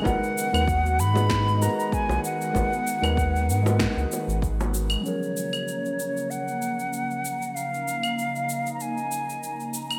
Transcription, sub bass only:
X:1
M:4/4
L:1/16
Q:"Swing 16ths" 1/4=96
K:F#
V:1 name="Sub bass" clef=bass
G,,, z2 D,,3 G,,4 z3 B,,, z2 | G,,, z2 D,,3 G,,2 z C,, z G,,,4 z | z16 | z16 |]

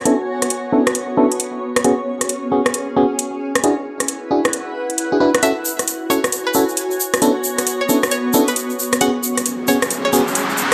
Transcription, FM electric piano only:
X:1
M:4/4
L:1/16
Q:"Swing 16ths" 1/4=134
K:C#phr
V:1 name="FM electric piano"
[B,CDEA] z4 z [B,CDEA] z3 [B,CDEA] z4 z | [B,CFG] z4 z [B,CFG] z3 [B,CFG] z4 z | [DEFG] z4 z [DEFG] z6 [DEFG] [DEFB] z | [CEFA] z4 z [CEFA] z3 [CEFA] z4 z |
[B,CDEA] z4 z [B,CDEA] z3 [B,CDEA] z4 z | [B,CFG] z4 z [B,CFG] z3 [B,CFG] z4 z |]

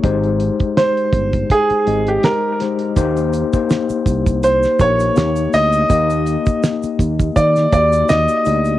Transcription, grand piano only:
X:1
M:4/4
L:1/16
Q:"Swing 16ths" 1/4=82
K:Eb
V:1 name="Grand piano"
z4 c4 A3 G B2 z2 | z8 c2 _d4 e2- | e4 z4 d2 d2 e4 |]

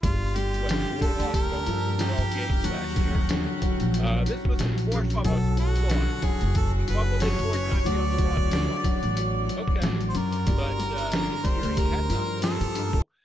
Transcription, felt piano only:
X:1
M:4/4
L:1/8
Q:"Swing 16ths" 1/4=92
K:Gm
V:1 name="Felt piano" clef=bass
G, G, D, G, G F, F, G,, | _G, G, D, G, _G G, G, _G,, | ^F, F, D, F, ^F F, F, ^F,, | ^F, F, D, F, ^F F, F, ^F,, |
G, G, D, G, G F, F, G,, |]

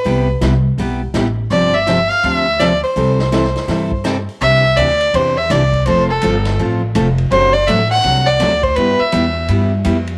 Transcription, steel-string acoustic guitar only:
X:1
M:4/4
L:1/16
Q:"Swing" 1/4=165
K:C
V:1 name="Steel-string acoustic guitar"
[C,G,B,EG]2 z2 [C,G,B,EG] z3 [C,G,B,EG]2 z2 [C,G,B,EG] z3 | [C,F,CDG]2 z2 [C,F,CDG] z3 [C,F,CDG]2 z2 [C,F,CDG] z3 | [C,E,G,CEA]2 z2 [C,E,G,CEA] z3 [C,E,G,CEA]2 z2 [C,E,G,CEA] z3 | [C,E,DG]2 z2 [C,E,DG] z3 [C,E,DG]2 z2 [C,E,DG] z3 |
[F,A,CFA]2 z2 [F,A,CFA] z3 [F,A,CFA]2 z2 [F,A,CFA] z3 | [C,^F,A,D^F]2 z2 [C,F,A,DF] z3 [C,F,A,DF]2 z2 [C,F,A,DF] z3 | [G,B,EG]2 z2 [G,B,EG] z3 [G,B,EG]2 z2 [G,B,EG] z3 |]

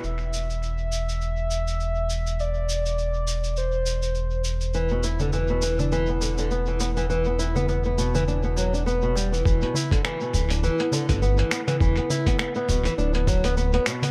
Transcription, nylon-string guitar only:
X:1
M:4/4
L:1/16
Q:"Swing 16ths" 1/4=102
K:Em
V:1 name="Nylon-string guitar" clef=bass
z16 | z16 | E, B,, E D, E, B,, E, D E, B, D, D, B, E, B, E, | E, B, E B, B, B, B,, E, D B, F, D B, B,, G, E, |
E, B,, E D, E, B,, E, D E, B, D, D, B, E, B, E, | E, B, E B, B, B, B,, E, D B, F, B, B, B, B,, B, |]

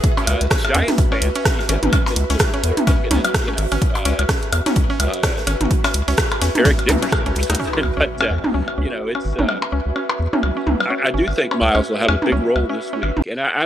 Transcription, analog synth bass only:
X:1
M:4/4
L:1/16
Q:"Swing 16ths" 1/4=127
K:C#m
V:1 name="Analog synth bass" clef=bass
z2 C,, C,, z2 E,, z C,, z C,, z3 G,,, G,,, | z2 C,, C,, z2 E,, z C,, z C,, z3 G,,, G,,, | z2 C,, C,, z2 E,, z C,, z C,, z3 G,,, G,,, | z2 C,, C,, z2 E,, z C,, z C,, z2 C,, C,, D,, |
z2 C,, C,, z2 E,, z C,, z C,, z3 G,,, G,,, | z2 C,, C,, z2 E,, z C,, z C,, z3 G,,, G,,, | z2 C,, C,, z2 E,, z C,, z C,, z3 G,,, G,,, |]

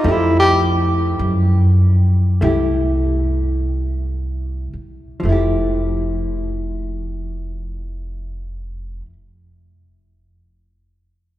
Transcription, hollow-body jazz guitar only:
X:1
M:4/4
L:1/8
Q:"Swing" 1/4=39
K:F
V:1 name="Hollow-body jazz guitar"
[F,A,EG]4 [A,EG]4 | [F,A,EG]8 |]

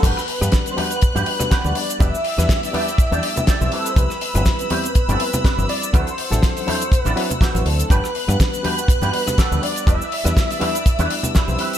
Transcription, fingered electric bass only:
X:1
M:4/4
L:1/16
Q:"Swing 16ths" 1/4=122
K:G
V:1 name="Fingered electric bass" clef=bass
G,,, z2 G,, z4 z G,, z3 D,, z2 | E,,, z2 E,, z4 z E,, z3 B,,, z2 | C,, z2 G,,, z4 z G,,, z3 G,,, z2 | D,, z2 A,,, z4 z A,,, z3 A,,, D,, z |
G,,, z2 G,, z4 z G,, z3 D,, z2 | E,,, z2 E,, z4 z E,, z3 B,,, z2 |]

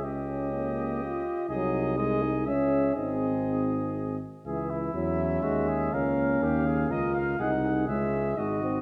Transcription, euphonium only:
X:1
M:3/4
L:1/8
Q:1/4=123
K:C#m
V:1 name="Euphonium"
C4- C z | F,2 G, D C2 | ^B,4- B, z | E,2 F,2 G,2 |
C4- C z | D2 G,2 G, ^B, |]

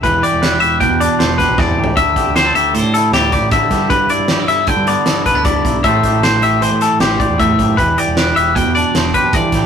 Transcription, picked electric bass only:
X:1
M:5/4
L:1/16
Q:1/4=155
K:Em
V:1 name="Picked electric bass" clef=bass
E,,,2 z E,,,3 E,,,3 E,,2 z E,,,3 B,,, E,,2 D,,2 | D,,2 z D,,3 D,,3 D,2 z D,,3 A,,,3 G,,2 | G,,,2 z G,,,3 G,,,3 G,,2 z G,,,3 D,,3 B,,,2 | A,,,2 z A,,,3 A,,,3 A,,2 z A,,,3 E,,3 F,,,2 |
E,,,2 z E,,,3 E,,,3 E,,2 z E,,,2 F,,,2 G,,,2 A,,,2 |]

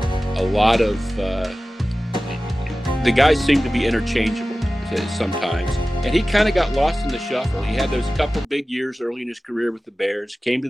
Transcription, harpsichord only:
X:1
M:4/4
L:1/8
Q:"Swing 16ths" 1/4=85
K:Fphr
V:1 name="Harpsichord"
[G,B,DG]6 [G,B,DA]2 | [F,A,Fc]6- [F,A,Fc] [F,A,CA] | [F,A,CF]6 [F,A,CA]2 |]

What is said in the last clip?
a lot of uh, the guys seem to be interchangeable sometimes, and he kind of got lost in the shuffle. He had those couple big years early in his career with the Bears, came to